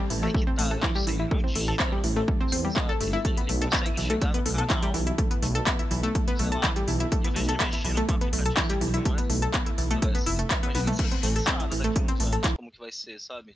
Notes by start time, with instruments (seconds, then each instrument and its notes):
0.10 detuned saw bass A1, synth pluck E3, open hi-hat
0.23 synth pluck A3
0.34 synth pluck A3, kick
0.47 synth pluck C4
0.59 detuned saw bass A1, synth pluck A3, open hi-hat
0.71 synth pluck A4
0.83 synth pluck E3, kick, clap
0.95 synth pluck G3
1.07 detuned saw bass A1, synth pluck E3, open hi-hat
1.20 synth pluck E4
1.31 synth pluck A3, kick
1.44 synth pluck C4
1.55 detuned saw bass A1, synth pluck A3, open hi-hat
1.68 synth pluck A4
1.79 synth pluck C4, kick, clap
1.92 synth pluck G3
2.04 detuned saw bass A1, synth pluck E3, open hi-hat
2.16 synth pluck A3
2.28 synth pluck A3, kick
2.41 synth pluck C4
2.52 detuned saw bass E2, synth pluck C4, open hi-hat
2.65 synth pluck G3
2.76 synth pluck A3, kick, clap
2.89 synth pluck A4
3.00 detuned saw bass G1, synth pluck A3, open hi-hat
3.13 synth pluck E4
3.25 synth pluck A3, kick, closed hi-hat
3.37 synth pluck B3, closed hi-hat
3.49 detuned saw bass B1, synth pluck A3, open hi-hat
3.62 synth pluck A4, closed hi-hat
3.73 synth pluck B3, kick, clap, closed hi-hat
3.86 synth pluck E4, closed hi-hat
3.97 detuned saw bass B1, synth pluck E3, open hi-hat
4.10 synth pluck A3, closed hi-hat
4.22 synth pluck A3, kick, closed hi-hat
4.34 synth pluck B3, closed hi-hat
4.46 detuned saw bass B1, synth pluck A3, open hi-hat
4.58 synth pluck A4, closed hi-hat
4.70 synth pluck E3, kick, clap, closed hi-hat
4.83 synth pluck G3, closed hi-hat
4.94 detuned saw bass B1, synth pluck E3, open hi-hat
5.07 synth pluck E4, closed hi-hat
5.18 synth pluck A3, kick, closed hi-hat
5.31 synth pluck B3, closed hi-hat
5.42 detuned saw bass B1, synth pluck A3, open hi-hat
5.55 synth pluck A4, closed hi-hat
5.67 synth pluck B3, kick, clap, closed hi-hat
5.79 synth pluck E4, closed hi-hat
5.91 detuned saw bass B1, synth pluck E3, open hi-hat
6.03 synth pluck A3, closed hi-hat
6.15 synth pluck A3, kick, closed hi-hat
6.28 synth pluck B3, closed hi-hat
6.39 detuned saw bass B1, synth pluck A3, open hi-hat
6.52 synth pluck A4, closed hi-hat
6.63 synth pluck E3, kick, clap, closed hi-hat
6.76 synth pluck G3, closed hi-hat
6.88 detuned saw bass B1, synth pluck E3, open hi-hat
7.00 synth pluck E4, closed hi-hat
7.12 synth pluck A3, kick, closed hi-hat
7.24 synth pluck B3, closed hi-hat
7.36 detuned saw bass B1, synth pluck A3, open hi-hat
7.49 synth pluck A4, closed hi-hat
7.60 synth pluck B3, kick, clap, closed hi-hat
7.73 synth pluck E4, closed hi-hat
7.84 detuned saw bass B1, synth pluck E3, open hi-hat
7.97 synth pluck A3, closed hi-hat
8.09 synth pluck A3, kick, closed hi-hat
8.21 synth pluck B3, closed hi-hat
8.33 detuned saw bass B1, synth pluck A3, open hi-hat
8.45 synth pluck A4, closed hi-hat
8.57 synth pluck E3, kick, clap, closed hi-hat
8.70 synth pluck G3, closed hi-hat
8.81 detuned saw bass B1, synth pluck E3, open hi-hat
8.94 synth pluck E4, closed hi-hat
9.05 synth pluck A3, kick, closed hi-hat
9.18 synth pluck B3, closed hi-hat
9.30 detuned saw bass B1, synth pluck A3, open hi-hat
9.42 synth pluck A4, closed hi-hat
9.54 synth pluck B3, kick, clap, closed hi-hat
9.66 synth pluck E4, closed hi-hat
9.78 detuned saw bass B1, synth pluck E3, open hi-hat
9.91 synth pluck A3, closed hi-hat
10.02 synth pluck A3, kick, closed hi-hat
10.15 synth pluck B3, closed hi-hat
10.26 detuned saw bass F1, synth pluck E4, open hi-hat
10.39 synth pluck A3, closed hi-hat
10.51 synth pluck B4, kick, clap, closed hi-hat
10.63 synth pluck B3, closed hi-hat
10.75 detuned saw bass B1, synth pluck B3, open hi-hat, high tom
10.87 synth pluck A3, closed hi-hat, mid tom
10.99 synth pluck A3, kick, closed hi-hat, crash
11.12 synth pluck C4, closed hi-hat
11.23 detuned saw bass A1, synth pluck A3, open hi-hat
11.36 synth pluck A4, closed hi-hat
11.47 synth pluck C4, kick, clap, closed hi-hat
11.60 synth pluck E4, closed hi-hat
11.72 detuned saw bass A1, synth pluck E3, open hi-hat
11.84 synth pluck A3, closed hi-hat
11.96 synth pluck A3, kick, closed hi-hat
12.08 synth pluck C4, closed hi-hat
12.20 detuned saw bass A1, synth pluck A3, open hi-hat
12.32 synth pluck A4, closed hi-hat
12.44 synth pluck E3, kick, clap, closed hi-hat